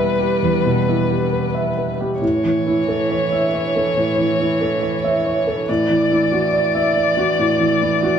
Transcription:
0.00 0.38 E2 soft
0.00 0.65 B2 soft
0.00 2.01 G3 soft
0.00 0.88 E4 soft
0.00 0.19 G4 soft
0.00 1.32 B4 soft
0.00 2.01 B4 soft
0.00 0.11 E5 soft
0.19 0.56 G4 soft
0.42 2.18 E2 soft
0.65 1.01 B2 soft
0.88 1.23 E4 soft
1.10 1.46 G4 soft
1.32 1.68 B4 soft
1.55 1.90 E5 soft
1.77 2.13 B4 soft
2.00 2.22 G4 soft
2.20 3.92 A2 soft
2.20 5.63 E3 soft
2.20 5.71 C#5 soft
2.44 2.79 E3 soft
2.66 3.01 E4 soft
2.88 3.23 A4 soft
3.11 3.45 C#5 soft
3.32 3.66 E5 soft
3.54 3.88 C#5 soft
3.76 4.09 A4 soft
3.97 5.65 A2 soft
4.18 4.52 E3 soft
4.40 4.74 E4 soft
4.61 4.95 A4 soft
4.82 5.17 C#5 soft
5.04 5.39 E5 soft
5.26 5.60 C#5 soft
5.47 5.68 A4 soft
5.67 7.35 A2 soft
5.67 8.18 E3 soft
5.67 8.18 D5 soft
5.90 6.24 E3 soft
6.11 6.45 E4 soft
6.32 6.66 F#4 soft
6.53 6.87 D5 soft
6.75 7.09 E5 soft
6.96 7.30 D5 soft
7.17 7.52 F#4 soft
7.39 8.18 A2 soft
7.60 7.94 E3 soft
7.82 8.15 E4 soft
8.03 8.18 F#4 soft

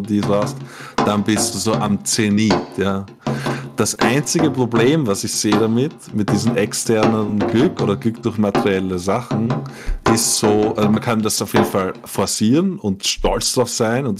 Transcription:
0.04 high conga soft
0.23 high conga medium
0.42 high conga medium
0.60 high conga soft
0.80 high conga soft
0.98 high conga medium
1.18 high conga soft
1.36 high conga soft
1.36 low conga medium
1.55 high conga soft
1.74 high conga loud
2.12 high conga soft
2.31 high conga soft
2.50 high conga loud
2.89 high conga soft
3.08 high conga soft
3.27 high conga medium
3.46 high conga medium
3.64 high conga soft
3.83 high conga soft
4.01 high conga medium
4.19 high conga soft
4.39 high conga soft
4.39 low conga medium
4.58 high conga soft
4.76 high conga medium
5.14 high conga soft
5.33 high conga soft
5.52 high conga medium
5.91 high conga soft
6.09 high conga soft
6.28 high conga loud
6.47 high conga medium
6.66 high conga soft
6.85 high conga soft
7.03 high conga loud
7.22 high conga soft
7.41 high conga soft
7.41 low conga medium
7.60 high conga soft
7.60 low conga medium
7.79 high conga medium
8.17 high conga soft
8.36 high conga soft
8.55 high conga medium
8.93 high conga soft
9.13 high conga soft
9.31 high conga medium
9.50 high conga medium
9.69 high conga soft
9.87 high conga soft
10.06 high conga loud
10.24 high conga soft
10.44 high conga soft
10.44 low conga medium
10.63 high conga soft
10.63 low conga medium
10.82 high conga medium
11.20 high conga soft
11.38 high conga soft
11.56 high conga loud
11.95 high conga soft
12.14 high conga soft

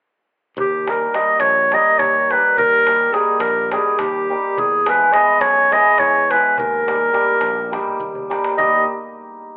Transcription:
0.57 1.07 D#2 medium
0.57 0.92 G4 medium
0.57 darbuka dum medium
0.87 1.13 G3 soft
0.87 1.07 A#3 medium
0.87 1.07 D#4 soft
0.87 1.08 G4 soft
0.87 1.16 A#4 medium
0.87 darbuka tek medium
1.14 1.71 G3 medium
1.14 1.34 A#3 medium
1.14 1.34 D#4 medium
1.14 1.34 G4 medium
1.14 1.41 D#5 medium
1.14 darbuka tek medium
1.28 darbuka tek soft
1.40 1.75 A#1 medium
1.40 1.75 C#5 medium
1.40 darbuka tek medium
1.56 darbuka tek soft
1.72 2.30 G3 medium
1.72 1.92 A#3 medium
1.72 1.92 D#4 soft
1.72 1.93 G4 medium
1.72 2.00 D#5 medium
1.72 darbuka tek medium
1.86 darbuka tek soft
1.98 2.34 D#2 medium
1.98 2.33 C#5 medium
1.98 darbuka tek medium
1.98 darbuka dum medium
2.14 darbuka tek soft
2.30 2.87 G3 medium
2.30 2.51 A#3 soft
2.30 2.51 D#4 soft
2.30 2.52 G4 medium
2.30 2.57 B4 medium
2.30 darbuka tek medium
2.44 darbuka tek soft
2.57 3.08 D#2 medium
2.57 3.14 A#4 loud
2.57 darbuka dum medium
2.72 darbuka tek soft
2.87 3.12 G3 soft
2.87 3.07 A#3 soft
2.87 3.08 D#4 soft
2.87 3.08 G4 medium
2.87 darbuka tek medium
3.13 3.71 G3 medium
3.13 3.34 A#3 medium
3.13 3.34 D#4 medium
3.13 3.34 G4 medium
3.13 3.41 G#4 medium
3.13 darbuka tek medium
3.27 darbuka tek soft
3.40 3.75 A#1 medium
3.40 3.71 A#4 medium
3.40 darbuka tek medium
3.56 darbuka tek soft
3.71 4.29 G3 medium
3.71 3.92 A#3 soft
3.71 3.92 D#4 medium
3.71 3.93 G4 medium
3.71 4.00 G#4 medium
3.71 darbuka tek medium
3.87 darbuka tek soft
3.99 4.35 D#2 medium
3.99 4.61 G4 medium
3.99 darbuka tek medium
3.99 darbuka dum medium
4.15 darbuka tek soft
4.30 4.63 G3 medium
4.30 4.51 A#3 soft
4.30 4.51 D#4 soft
4.30 4.51 G4 medium
4.44 darbuka tek soft
4.58 5.08 E2 medium
4.58 4.90 G#4 medium
4.58 darbuka dum medium
4.72 darbuka tek soft
4.86 5.12 G#3 medium
4.86 5.07 B3 medium
4.86 5.07 E4 soft
4.86 5.08 G#4 medium
4.86 5.14 B4 medium
4.86 darbuka tek medium
5.12 5.70 G#3 medium
5.12 5.34 B3 medium
5.12 5.34 E4 medium
5.12 5.34 G#4 medium
5.12 5.42 D#5 medium
5.12 darbuka tek medium
5.28 darbuka tek soft
5.41 5.76 B1 medium
5.41 5.74 C#5 medium
5.41 darbuka tek medium
5.57 darbuka tek soft
5.71 6.29 G#3 medium
5.71 5.92 B3 medium
5.71 5.93 E4 medium
5.71 5.93 G#4 medium
5.71 6.00 D#5 medium
5.71 darbuka tek medium
5.86 darbuka tek soft
5.98 6.35 E2 medium
5.98 6.32 C#5 medium
5.98 darbuka tek medium
5.98 darbuka dum soft
6.14 darbuka tek soft
6.30 6.63 G#3 soft
6.30 6.51 B3 soft
6.30 6.52 E4 medium
6.30 6.52 G#4 medium
6.30 6.58 B4 medium
6.30 darbuka tek medium
6.57 7.09 D#2 medium
6.57 7.95 A#4 medium
6.57 darbuka dum medium
6.74 darbuka tek soft
6.87 7.12 G3 medium
6.87 7.07 A#3 medium
6.87 7.07 D#4 soft
6.87 7.08 G4 medium
6.87 darbuka tek medium
7.02 darbuka tek soft
7.13 7.70 G3 medium
7.13 7.33 A#3 medium
7.13 7.34 D#4 medium
7.13 7.34 G4 medium
7.13 darbuka tek medium
7.28 darbuka tek soft
7.41 7.77 A#1 medium
7.41 darbuka tek medium
7.57 darbuka tek soft
7.72 8.29 G3 medium
7.72 7.92 A#3 medium
7.72 7.93 D#4 medium
7.72 7.93 G4 medium
7.72 darbuka tek medium
7.87 darbuka dum soft
8.00 8.35 D#2 medium
8.00 darbuka dum medium
8.15 darbuka dum medium
8.30 8.58 G3 medium
8.30 8.51 A#3 medium
8.30 8.51 D#4 medium
8.30 8.51 G4 medium
8.30 darbuka tek medium
8.44 darbuka tek medium
8.57 8.86 D#2 medium
8.57 8.86 G3 medium
8.57 8.86 A#3 medium
8.57 8.86 D#4 medium
8.57 8.86 G4 medium
8.57 8.85 D#5 medium
8.57 darbuka dum medium

